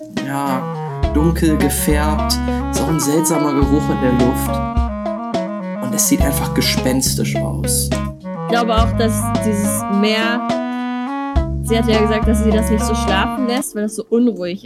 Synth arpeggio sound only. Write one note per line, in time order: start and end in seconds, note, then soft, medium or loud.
0.00 0.12 D#4 medium
0.17 0.64 D#4 medium
1.04 1.50 E4 medium
1.61 2.08 F#4 medium
2.19 2.42 E4 medium
2.48 2.71 B3 medium
2.77 3.23 C#4 medium
3.34 3.80 E4 medium
4.20 4.43 E4 medium
4.48 4.95 C#4 medium
5.06 5.29 E4 medium
5.35 5.81 E4 medium
6.21 6.67 E4 medium
6.78 7.24 G#4 medium
7.35 7.58 E4 medium
7.64 7.87 B3 medium
7.92 8.38 D#4 medium
8.49 8.96 E4 medium
9.36 9.59 E4 medium
9.64 10.11 C#4 medium
10.21 10.45 E4 medium
10.50 10.97 E4 medium
11.36 11.82 E4 loud
11.94 12.40 G#4 medium
12.51 12.74 E4 medium
12.80 13.03 B3 medium
13.09 13.55 D#4 medium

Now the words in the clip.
ja, dunkel gefärbt. Ist auch ein seltsamer Geruch in der Luft. Und es sieht einfach gespenstisch aus. Ich glaube auch, dass dieses Meer. Sie hat ja gesagt, dass sie das nicht so schlafen lässt, weil das so unruhig